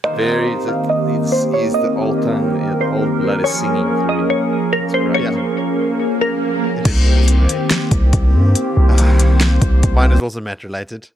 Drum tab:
CC |--------|--------|--------|--------|
HH |--------|--------|--------|--------|
SD |--------|--------|--------|--------|
BD |--------|--------|--------|--------|

CC |x-------|--------|
HH |x-xxxxx-|x-xxxxx-|
SD |----o---|----o---|
BD |o----oo-|-----oo-|